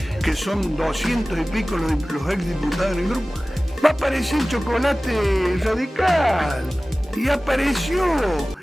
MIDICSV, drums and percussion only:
0, 0, Header, 1, 2, 480
1, 0, Start_track
1, 0, Tempo, 419580
1, 240, Time_signature, 4, 2, 24, 8
1, 9771, End_track
2, 0, Start_track
2, 0, Title_t, "Drums"
2, 130, Note_on_c, 9, 42, 40
2, 130, Note_on_c, 9, 45, 84
2, 239, Note_off_c, 9, 42, 0
2, 239, Note_on_c, 9, 36, 117
2, 239, Note_on_c, 9, 42, 82
2, 239, Note_on_c, 9, 49, 77
2, 244, Note_off_c, 9, 45, 0
2, 354, Note_off_c, 9, 36, 0
2, 354, Note_off_c, 9, 42, 0
2, 354, Note_off_c, 9, 49, 0
2, 368, Note_on_c, 9, 42, 55
2, 479, Note_off_c, 9, 42, 0
2, 479, Note_on_c, 9, 37, 78
2, 479, Note_on_c, 9, 42, 55
2, 593, Note_off_c, 9, 37, 0
2, 593, Note_off_c, 9, 42, 0
2, 609, Note_on_c, 9, 36, 64
2, 719, Note_on_c, 9, 42, 82
2, 724, Note_off_c, 9, 36, 0
2, 834, Note_off_c, 9, 42, 0
2, 1089, Note_on_c, 9, 37, 76
2, 1199, Note_on_c, 9, 38, 126
2, 1199, Note_on_c, 9, 39, 94
2, 1199, Note_on_c, 9, 42, 83
2, 1203, Note_off_c, 9, 37, 0
2, 1314, Note_off_c, 9, 38, 0
2, 1314, Note_off_c, 9, 39, 0
2, 1314, Note_off_c, 9, 42, 0
2, 1440, Note_on_c, 9, 37, 53
2, 1440, Note_on_c, 9, 42, 65
2, 1554, Note_off_c, 9, 37, 0
2, 1554, Note_off_c, 9, 42, 0
2, 1680, Note_on_c, 9, 42, 82
2, 1794, Note_off_c, 9, 42, 0
2, 1920, Note_on_c, 9, 37, 51
2, 1920, Note_on_c, 9, 46, 96
2, 2034, Note_off_c, 9, 37, 0
2, 2034, Note_off_c, 9, 46, 0
2, 2049, Note_on_c, 9, 42, 39
2, 2159, Note_off_c, 9, 42, 0
2, 2159, Note_on_c, 9, 42, 79
2, 2160, Note_on_c, 9, 36, 120
2, 2274, Note_off_c, 9, 36, 0
2, 2274, Note_off_c, 9, 42, 0
2, 2289, Note_on_c, 9, 42, 55
2, 2399, Note_off_c, 9, 42, 0
2, 2399, Note_on_c, 9, 37, 76
2, 2399, Note_on_c, 9, 42, 55
2, 2514, Note_off_c, 9, 37, 0
2, 2514, Note_off_c, 9, 42, 0
2, 2529, Note_on_c, 9, 36, 64
2, 2640, Note_on_c, 9, 42, 81
2, 2644, Note_off_c, 9, 36, 0
2, 2754, Note_off_c, 9, 42, 0
2, 3010, Note_on_c, 9, 37, 76
2, 3120, Note_on_c, 9, 38, 124
2, 3120, Note_on_c, 9, 39, 95
2, 3120, Note_on_c, 9, 42, 82
2, 3124, Note_off_c, 9, 37, 0
2, 3235, Note_off_c, 9, 38, 0
2, 3235, Note_off_c, 9, 39, 0
2, 3235, Note_off_c, 9, 42, 0
2, 3360, Note_on_c, 9, 42, 65
2, 3475, Note_off_c, 9, 42, 0
2, 3490, Note_on_c, 9, 37, 51
2, 3490, Note_on_c, 9, 38, 39
2, 3599, Note_on_c, 9, 42, 82
2, 3604, Note_off_c, 9, 37, 0
2, 3604, Note_off_c, 9, 38, 0
2, 3714, Note_off_c, 9, 42, 0
2, 3840, Note_on_c, 9, 36, 66
2, 3840, Note_on_c, 9, 46, 93
2, 3954, Note_off_c, 9, 36, 0
2, 3954, Note_off_c, 9, 46, 0
2, 3970, Note_on_c, 9, 42, 37
2, 4080, Note_off_c, 9, 42, 0
2, 4080, Note_on_c, 9, 36, 123
2, 4080, Note_on_c, 9, 42, 75
2, 4194, Note_off_c, 9, 36, 0
2, 4194, Note_off_c, 9, 42, 0
2, 4209, Note_on_c, 9, 42, 52
2, 4320, Note_off_c, 9, 42, 0
2, 4320, Note_on_c, 9, 37, 79
2, 4320, Note_on_c, 9, 42, 52
2, 4434, Note_off_c, 9, 37, 0
2, 4434, Note_off_c, 9, 42, 0
2, 4449, Note_on_c, 9, 36, 65
2, 4560, Note_on_c, 9, 42, 77
2, 4564, Note_off_c, 9, 36, 0
2, 4674, Note_off_c, 9, 42, 0
2, 4930, Note_on_c, 9, 37, 76
2, 5040, Note_on_c, 9, 38, 126
2, 5040, Note_on_c, 9, 39, 96
2, 5040, Note_on_c, 9, 42, 81
2, 5044, Note_off_c, 9, 37, 0
2, 5154, Note_off_c, 9, 38, 0
2, 5154, Note_off_c, 9, 39, 0
2, 5154, Note_off_c, 9, 42, 0
2, 5280, Note_on_c, 9, 37, 53
2, 5280, Note_on_c, 9, 42, 62
2, 5394, Note_off_c, 9, 37, 0
2, 5394, Note_off_c, 9, 42, 0
2, 5520, Note_on_c, 9, 42, 79
2, 5634, Note_off_c, 9, 42, 0
2, 5760, Note_on_c, 9, 37, 52
2, 5760, Note_on_c, 9, 46, 90
2, 5874, Note_off_c, 9, 37, 0
2, 5874, Note_off_c, 9, 46, 0
2, 5889, Note_on_c, 9, 42, 36
2, 5999, Note_on_c, 9, 36, 120
2, 6000, Note_off_c, 9, 42, 0
2, 6000, Note_on_c, 9, 42, 78
2, 6114, Note_off_c, 9, 36, 0
2, 6114, Note_off_c, 9, 42, 0
2, 6129, Note_on_c, 9, 42, 50
2, 6239, Note_off_c, 9, 42, 0
2, 6239, Note_on_c, 9, 37, 83
2, 6239, Note_on_c, 9, 42, 52
2, 6353, Note_off_c, 9, 37, 0
2, 6353, Note_off_c, 9, 42, 0
2, 6369, Note_on_c, 9, 36, 65
2, 6479, Note_on_c, 9, 42, 76
2, 6484, Note_off_c, 9, 36, 0
2, 6593, Note_off_c, 9, 42, 0
2, 6849, Note_on_c, 9, 37, 80
2, 6959, Note_on_c, 9, 38, 127
2, 6959, Note_on_c, 9, 39, 87
2, 6959, Note_on_c, 9, 42, 78
2, 6963, Note_off_c, 9, 37, 0
2, 7074, Note_off_c, 9, 38, 0
2, 7074, Note_off_c, 9, 39, 0
2, 7074, Note_off_c, 9, 42, 0
2, 7198, Note_on_c, 9, 42, 60
2, 7313, Note_off_c, 9, 42, 0
2, 7328, Note_on_c, 9, 37, 54
2, 7328, Note_on_c, 9, 38, 39
2, 7438, Note_on_c, 9, 42, 76
2, 7443, Note_off_c, 9, 37, 0
2, 7443, Note_off_c, 9, 38, 0
2, 7553, Note_off_c, 9, 42, 0
2, 7679, Note_on_c, 9, 46, 92
2, 7680, Note_on_c, 9, 36, 64
2, 7793, Note_off_c, 9, 46, 0
2, 7794, Note_off_c, 9, 36, 0
2, 7808, Note_on_c, 9, 42, 36
2, 7919, Note_off_c, 9, 42, 0
2, 7919, Note_on_c, 9, 36, 119
2, 7919, Note_on_c, 9, 42, 75
2, 8033, Note_off_c, 9, 42, 0
2, 8034, Note_off_c, 9, 36, 0
2, 8049, Note_on_c, 9, 42, 53
2, 8159, Note_off_c, 9, 42, 0
2, 8159, Note_on_c, 9, 37, 83
2, 8159, Note_on_c, 9, 42, 50
2, 8273, Note_off_c, 9, 37, 0
2, 8273, Note_off_c, 9, 42, 0
2, 8289, Note_on_c, 9, 36, 63
2, 8399, Note_on_c, 9, 42, 78
2, 8404, Note_off_c, 9, 36, 0
2, 8514, Note_off_c, 9, 42, 0
2, 8769, Note_on_c, 9, 37, 85
2, 8879, Note_on_c, 9, 38, 120
2, 8879, Note_on_c, 9, 39, 86
2, 8879, Note_on_c, 9, 42, 78
2, 8883, Note_off_c, 9, 37, 0
2, 8993, Note_off_c, 9, 38, 0
2, 8993, Note_off_c, 9, 39, 0
2, 8993, Note_off_c, 9, 42, 0
2, 9119, Note_on_c, 9, 37, 55
2, 9119, Note_on_c, 9, 42, 59
2, 9234, Note_off_c, 9, 37, 0
2, 9234, Note_off_c, 9, 42, 0
2, 9360, Note_on_c, 9, 42, 77
2, 9474, Note_off_c, 9, 42, 0
2, 9600, Note_on_c, 9, 37, 56
2, 9600, Note_on_c, 9, 46, 98
2, 9714, Note_off_c, 9, 37, 0
2, 9714, Note_off_c, 9, 46, 0
2, 9729, Note_on_c, 9, 42, 37
2, 9771, Note_off_c, 9, 42, 0
2, 9771, End_track
0, 0, End_of_file